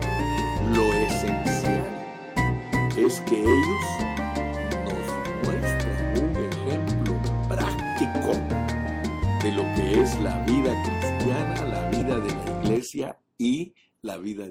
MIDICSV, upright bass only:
0, 0, Header, 1, 2, 480
1, 0, Start_track
1, 0, Key_signature, -2, "major"
1, 0, Tempo, 360794
1, 28, Time_signature, 4, 2, 24, 8
1, 16988, End_track
2, 0, Start_track
2, 0, Title_t, "Upright bass"
2, 0, Program_c, 0, 32
2, 0, Note_on_c, 0, 34, 103
2, 665, Note_off_c, 0, 34, 0
2, 740, Note_on_c, 0, 31, 94
2, 1416, Note_off_c, 0, 31, 0
2, 1463, Note_on_c, 0, 36, 91
2, 1915, Note_off_c, 0, 36, 0
2, 1948, Note_on_c, 0, 36, 96
2, 2129, Note_off_c, 0, 36, 0
2, 2187, Note_on_c, 0, 36, 105
2, 2369, Note_off_c, 0, 36, 0
2, 3142, Note_on_c, 0, 35, 94
2, 3328, Note_off_c, 0, 35, 0
2, 3624, Note_on_c, 0, 35, 107
2, 3809, Note_off_c, 0, 35, 0
2, 4581, Note_on_c, 0, 41, 95
2, 5260, Note_off_c, 0, 41, 0
2, 5301, Note_on_c, 0, 38, 102
2, 6434, Note_off_c, 0, 38, 0
2, 6514, Note_on_c, 0, 37, 89
2, 6964, Note_off_c, 0, 37, 0
2, 6985, Note_on_c, 0, 37, 70
2, 7216, Note_off_c, 0, 37, 0
2, 7221, Note_on_c, 0, 36, 105
2, 8354, Note_off_c, 0, 36, 0
2, 8422, Note_on_c, 0, 43, 89
2, 9100, Note_off_c, 0, 43, 0
2, 9146, Note_on_c, 0, 34, 101
2, 10276, Note_off_c, 0, 34, 0
2, 10342, Note_on_c, 0, 41, 90
2, 11020, Note_off_c, 0, 41, 0
2, 11066, Note_on_c, 0, 39, 89
2, 12194, Note_off_c, 0, 39, 0
2, 12268, Note_on_c, 0, 43, 95
2, 12941, Note_off_c, 0, 43, 0
2, 12989, Note_on_c, 0, 36, 99
2, 14113, Note_off_c, 0, 36, 0
2, 14184, Note_on_c, 0, 41, 97
2, 14856, Note_off_c, 0, 41, 0
2, 14899, Note_on_c, 0, 34, 96
2, 16023, Note_off_c, 0, 34, 0
2, 16096, Note_on_c, 0, 31, 103
2, 16767, Note_off_c, 0, 31, 0
2, 16820, Note_on_c, 0, 36, 100
2, 16988, Note_off_c, 0, 36, 0
2, 16988, End_track
0, 0, End_of_file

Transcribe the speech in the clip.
Lo esencial es que ellos nos muestran un ejemplo práctico de lo que es la vida cristiana, la vida de la iglesia y la vida